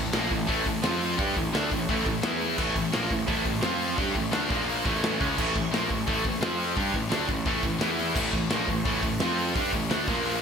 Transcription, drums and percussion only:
0.13 snare, open hi-hat
0.31 kick, open hi-hat
0.49 kick, open hi-hat
0.66 kick, open hi-hat
0.83 snare, open hi-hat
0.93 snare
1.02 open hi-hat
1.19 kick, open hi-hat
1.36 kick, open hi-hat
1.55 snare, open hi-hat
1.71 kick, open hi-hat
1.89 kick, open hi-hat
2.06 kick, open hi-hat
2.23 snare
2.41 open hi-hat
2.58 kick, crash
2.76 kick, open hi-hat
2.93 snare, open hi-hat
3.11 kick, open hi-hat
3.28 kick, open hi-hat
3.45 kick, open hi-hat
3.54 snare
3.62 snare, open hi-hat
3.81 open hi-hat
3.98 kick, open hi-hat
4.15 kick, open hi-hat
4.33 snare, open hi-hat
4.50 kick, open hi-hat
4.68 open hi-hat
4.86 kick, open hi-hat
4.95 snare
5.04 snare, open hi-hat
5.13 snare
5.21 kick, open hi-hat
5.38 kick, crash
5.56 kick, open hi-hat
5.74 snare, open hi-hat
5.90 kick, open hi-hat
6.08 kick, open hi-hat
6.25 kick, open hi-hat
6.34 snare
6.43 snare
6.60 open hi-hat
6.77 kick, open hi-hat
6.94 kick, open hi-hat
7.12 snare, open hi-hat
7.29 kick, open hi-hat
7.46 kick, open hi-hat
7.63 kick, open hi-hat
7.81 snare, open hi-hat
7.99 open hi-hat
8.16 kick, crash
8.33 kick, open hi-hat
8.50 snare, open hi-hat
8.68 kick, open hi-hat
8.85 kick, open hi-hat
9.03 kick, open hi-hat
9.12 snare
9.20 snare, open hi-hat
9.38 open hi-hat
9.56 kick, open hi-hat
9.73 kick, open hi-hat
9.91 snare, open hi-hat
10.07 kick, open hi-hat
10.25 open hi-hat

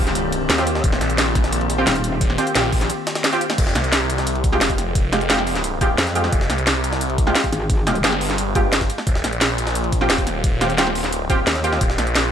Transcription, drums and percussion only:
0.07 snare, closed hi-hat
0.15 closed hi-hat, ride
0.32 closed hi-hat, ride
0.50 snare, closed hi-hat, ride
0.58 snare, closed hi-hat
0.67 closed hi-hat, ride
0.75 snare
0.84 kick, closed hi-hat, ride
0.93 snare
1.01 snare, closed hi-hat, ride
1.10 closed hi-hat, ride
1.18 snare, closed hi-hat, ride
1.35 kick, snare, closed hi-hat, ride
1.44 snare, closed hi-hat
1.53 closed hi-hat, ride
1.61 ride
1.70 closed hi-hat, ride
1.87 snare, closed hi-hat, open hi-hat
1.95 closed hi-hat
2.04 closed hi-hat, ride
2.21 kick, closed hi-hat, ride
2.30 snare
2.38 snare, closed hi-hat, ride
2.47 closed hi-hat, ride
2.55 snare, closed hi-hat, ride
2.73 kick, open hi-hat, ride
2.81 snare, closed hi-hat
2.90 closed hi-hat, ride
3.07 snare, closed hi-hat, ride
3.15 snare, ride
3.24 snare, closed hi-hat, ride
3.33 snare, closed hi-hat
3.41 closed hi-hat, ride
3.50 snare, ride
3.58 kick, closed hi-hat, crash, ride
3.67 snare
3.75 snare, closed hi-hat, ride
3.84 closed hi-hat, ride
3.92 snare, closed hi-hat, ride
4.10 closed hi-hat, ride
4.18 snare, closed hi-hat
4.27 closed hi-hat, ride
4.35 ride
4.44 kick, closed hi-hat, ride
4.53 snare
4.61 snare, closed hi-hat, open hi-hat
4.70 kick, closed hi-hat
4.78 snare, closed hi-hat, ride
4.95 kick, closed hi-hat, ride
5.13 snare, closed hi-hat, ride
5.21 closed hi-hat, ride
5.30 snare, closed hi-hat, ride
5.38 snare
5.47 open hi-hat, ride
5.55 snare, closed hi-hat
5.64 closed hi-hat, ride
5.81 kick, closed hi-hat, ride
5.98 snare, closed hi-hat, ride
6.07 snare, closed hi-hat
6.15 closed hi-hat, ride
6.24 snare
6.33 kick, closed hi-hat, ride
6.41 snare
6.50 snare, closed hi-hat, ride
6.58 closed hi-hat, ride
6.67 snare, closed hi-hat, ride
6.84 closed hi-hat, ride
6.93 snare, closed hi-hat
7.01 closed hi-hat, ride
7.10 ride
7.18 kick, closed hi-hat, ride
7.27 snare
7.35 snare, closed hi-hat, open hi-hat
7.44 kick, closed hi-hat
7.53 snare, closed hi-hat, ride
7.70 kick, closed hi-hat, ride
7.87 snare, closed hi-hat, ride
7.95 closed hi-hat, ride
8.04 snare, closed hi-hat, ride
8.13 snare
8.21 open hi-hat, ride
8.30 snare, closed hi-hat
8.38 closed hi-hat, ride
8.55 kick, closed hi-hat, ride
8.73 snare, closed hi-hat, ride
8.81 kick, snare, closed hi-hat
8.90 closed hi-hat, ride
8.98 snare
9.07 kick, closed hi-hat, ride
9.15 snare
9.24 snare, closed hi-hat, ride
9.33 closed hi-hat, ride
9.41 snare, closed hi-hat, ride
9.58 closed hi-hat, ride
9.67 snare, closed hi-hat
9.75 closed hi-hat, ride
9.84 ride
9.92 kick, closed hi-hat, ride
10.01 snare
10.10 snare, closed hi-hat, open hi-hat
10.18 kick, closed hi-hat
10.27 snare, closed hi-hat, ride
10.44 kick, closed hi-hat, ride
10.61 snare, closed hi-hat, ride
10.70 closed hi-hat, ride
10.78 snare, closed hi-hat, ride
10.87 snare
10.95 open hi-hat, ride
11.04 snare, closed hi-hat
11.13 closed hi-hat, ride
11.30 kick, closed hi-hat, ride
11.47 snare, closed hi-hat, ride
11.55 snare, closed hi-hat
11.64 closed hi-hat, ride
11.73 snare
11.81 kick, closed hi-hat, ride
11.90 snare
11.98 snare, closed hi-hat, ride
12.07 closed hi-hat, ride
12.15 snare, closed hi-hat, ride

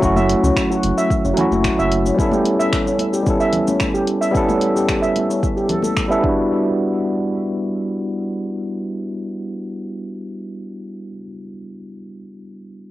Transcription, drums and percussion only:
0.02 kick, cabasa
0.16 high conga, cabasa
0.29 closed hi-hat
0.44 cabasa
0.56 finger snap, kick, cabasa
0.72 cabasa
0.83 closed hi-hat, high conga
0.98 cabasa
1.10 kick, cabasa
1.25 cabasa
1.37 closed hi-hat, low conga
1.52 high conga, cabasa
1.64 finger snap, kick, cabasa
1.79 cabasa
1.92 closed hi-hat
2.06 cabasa
2.19 kick, cabasa
2.31 high conga, cabasa
2.45 closed hi-hat
2.60 cabasa
2.73 finger snap, kick, cabasa
2.87 cabasa
2.98 closed hi-hat, high conga
3.14 cabasa
3.27 kick, cabasa
3.40 cabasa
3.53 closed hi-hat, low conga
3.68 high conga, cabasa
3.80 finger snap, kick, cabasa
3.95 cabasa
4.07 closed hi-hat
4.22 cabasa
4.35 kick, cabasa
4.49 high conga, cabasa
4.61 closed hi-hat
4.76 cabasa
4.88 finger snap, kick, cabasa
5.03 cabasa
5.16 closed hi-hat, high conga
5.30 cabasa
5.43 kick, cabasa
5.57 cabasa
5.69 closed hi-hat, low conga
5.82 high conga, cabasa
5.96 finger snap, kick, cabasa
6.11 cabasa
6.24 kick

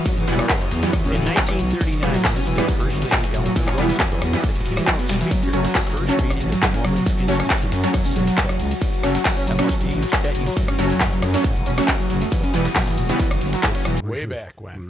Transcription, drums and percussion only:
0.06 kick, closed hi-hat, ride, shaker
0.17 closed hi-hat
0.28 open hi-hat, shaker
0.39 cross-stick, closed hi-hat
0.49 kick, snare, clap, closed hi-hat, ride, shaker
0.61 closed hi-hat
0.71 snare, open hi-hat, shaker
0.83 snare, closed hi-hat
0.93 kick, cross-stick, closed hi-hat, ride, shaker
1.05 closed hi-hat
1.15 open hi-hat, shaker
1.27 snare, closed hi-hat
1.37 kick, snare, clap, closed hi-hat, ride, shaker
1.49 cross-stick, closed hi-hat
1.59 open hi-hat, shaker
1.71 closed hi-hat
1.81 kick, closed hi-hat, ride, shaker
1.92 closed hi-hat
2.03 cross-stick, open hi-hat, shaker
2.14 snare, closed hi-hat
2.25 kick, snare, clap, closed hi-hat, open hi-hat, ride
2.36 snare, closed hi-hat
2.47 open hi-hat, shaker
2.58 cross-stick, closed hi-hat
2.68 kick, closed hi-hat, ride, shaker
2.80 closed hi-hat
2.90 open hi-hat, shaker
3.02 snare, closed hi-hat
3.12 kick, cross-stick, snare, clap, closed hi-hat, ride, shaker
3.24 snare, closed hi-hat
3.34 open hi-hat, shaker
3.46 closed hi-hat
3.56 kick, closed hi-hat, ride, shaker
3.68 cross-stick, clap, closed hi-hat
3.78 open hi-hat, shaker
3.90 closed hi-hat
4.00 kick, snare, clap, closed hi-hat, ride, shaker
4.11 closed hi-hat
4.22 cross-stick, snare, open hi-hat, shaker
4.33 snare, closed hi-hat
4.44 kick, closed hi-hat, ride, shaker
4.55 closed hi-hat
4.66 open hi-hat, shaker
4.77 cross-stick, closed hi-hat, open hi-hat
4.87 kick, clap, closed hi-hat, ride, shaker
4.99 snare, closed hi-hat
5.09 snare, open hi-hat, shaker
5.21 snare, closed hi-hat
5.31 kick, closed hi-hat, ride, shaker
5.43 closed hi-hat
5.53 open hi-hat, shaker
5.65 snare, closed hi-hat
5.75 kick, cross-stick, snare, clap, closed hi-hat, open hi-hat, ride
5.87 snare, closed hi-hat
5.97 open hi-hat, shaker
6.09 closed hi-hat
6.19 kick, closed hi-hat, ride, shaker
6.30 cross-stick, closed hi-hat
6.41 open hi-hat, shaker
6.52 snare, closed hi-hat
6.63 kick, snare, clap, closed hi-hat, ride, shaker
6.74 snare, closed hi-hat
6.85 cross-stick, open hi-hat, shaker
6.96 closed hi-hat
7.06 kick, closed hi-hat, ride, shaker
7.18 closed hi-hat
7.28 open hi-hat, shaker
7.40 cross-stick, closed hi-hat
7.50 kick, snare, clap, closed hi-hat, ride, shaker
7.62 closed hi-hat
7.72 snare, open hi-hat, shaker
7.84 snare, closed hi-hat
7.94 kick, cross-stick, closed hi-hat, ride, shaker
8.05 closed hi-hat
8.16 open hi-hat, shaker
8.27 snare, closed hi-hat
8.38 kick, snare, clap, closed hi-hat, ride, shaker
8.49 cross-stick, closed hi-hat
8.60 open hi-hat, shaker
8.71 closed hi-hat
8.82 kick, closed hi-hat, ride, shaker
8.93 closed hi-hat
9.03 cross-stick, open hi-hat, shaker
9.15 snare, closed hi-hat
9.25 kick, snare, clap, closed hi-hat, open hi-hat, ride
9.37 snare, closed hi-hat
9.47 open hi-hat, shaker
9.59 cross-stick, closed hi-hat
9.69 kick, closed hi-hat, ride, shaker
9.81 closed hi-hat
9.91 open hi-hat, shaker
10.03 snare, closed hi-hat
10.13 kick, cross-stick, snare, clap, closed hi-hat, ride, shaker
10.24 snare, closed hi-hat
10.35 open hi-hat, shaker
10.46 closed hi-hat
10.57 kick, closed hi-hat, ride, shaker
10.68 cross-stick, closed hi-hat
10.79 open hi-hat, shaker
10.90 closed hi-hat
11.01 kick, snare, clap, closed hi-hat, ride, shaker
11.12 closed hi-hat
11.22 cross-stick, snare, open hi-hat, shaker
11.34 snare, closed hi-hat
11.44 kick, closed hi-hat, ride, shaker
11.56 closed hi-hat
11.66 open hi-hat, shaker
11.78 cross-stick, snare, closed hi-hat
11.88 kick, snare, clap, closed hi-hat, ride, shaker
12.00 closed hi-hat
12.10 open hi-hat, shaker
12.22 closed hi-hat
12.32 kick, closed hi-hat, ride, shaker
12.43 closed hi-hat
12.54 open hi-hat, shaker
12.65 snare, closed hi-hat
12.76 kick, cross-stick, snare, clap, closed hi-hat, open hi-hat, ride
12.87 snare, closed hi-hat
12.98 open hi-hat, shaker
13.09 closed hi-hat
13.19 kick, closed hi-hat, ride, shaker
13.31 cross-stick, closed hi-hat
13.41 open hi-hat, shaker
13.53 snare, closed hi-hat
13.63 kick, snare, clap, closed hi-hat, ride, shaker
13.75 snare, closed hi-hat
13.85 cross-stick, open hi-hat, shaker
13.97 closed hi-hat

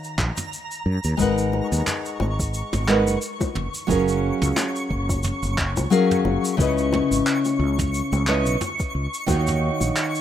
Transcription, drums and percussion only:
0.04 shaker
0.18 kick, clap
0.37 mid tom, shaker
0.53 shaker
0.71 shaker
1.04 shaker
1.19 kick, shaker
1.38 shaker
1.53 high bongo
1.72 shaker
1.87 clap, mid tom, shaker
2.05 shaker
2.20 high bongo
2.39 kick, shaker
2.54 shaker
2.73 mid tom, high bongo, shaker
2.88 clap
3.07 shaker
3.22 shaker
3.41 kick, high bongo, shaker
3.55 mid tom
3.74 shaker
3.89 kick, high bongo, shaker
4.08 shaker
4.42 mid tom, shaker
4.56 clap, high bongo, shaker
4.76 shaker
4.90 kick
5.09 kick, high bongo, shaker
5.23 mid tom, shaker
5.43 shaker
5.58 kick, clap
5.77 high bongo, shaker
5.92 shaker
6.11 mid tom, shaker
6.25 high bongo
6.45 shaker
6.59 kick, shaker
6.78 shaker
6.93 mid tom, high bongo
7.12 shaker
7.26 clap, shaker
7.45 high bongo, shaker
7.79 kick, mid tom, shaker
7.94 shaker
8.13 high bongo, shaker
8.27 clap
8.46 shaker
8.61 mid tom, high bongo, shaker
8.79 kick, shaker
9.14 shaker
9.28 kick, high bongo, shaker
9.47 mid tom, shaker
9.81 high bongo, shaker
9.96 clap, shaker
10.15 shaker

